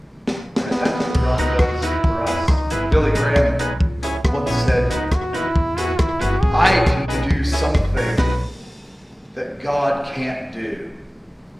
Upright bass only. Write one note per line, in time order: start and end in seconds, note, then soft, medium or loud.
1.15 1.35 B1 loud
1.38 1.56 C#2 medium
1.59 1.97 D#2 medium
2.04 2.41 E2 medium
2.48 2.68 C#2 medium
2.71 2.89 G1 medium
2.92 3.11 G#1 loud
3.15 3.33 A#1 medium
3.36 3.80 B1 medium
3.80 4.17 C#2 medium
4.24 4.43 D#2 medium
4.47 4.65 A#1 medium
4.68 4.87 B1 loud
4.91 5.08 C#2 medium
5.11 5.49 D#2 medium
5.56 5.93 E2 loud
5.99 6.18 C#2 medium
6.22 6.40 G1 loud
6.43 6.62 G#1 loud
6.66 6.84 A#1 medium
6.86 7.24 B1 medium
7.31 7.68 C#2 medium
7.75 7.94 F#1 medium
7.97 8.15 A#1 medium
8.18 8.39 B1 loud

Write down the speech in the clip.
Right? That's what God does for us. Billy Graham once said, I can do something that God can't do.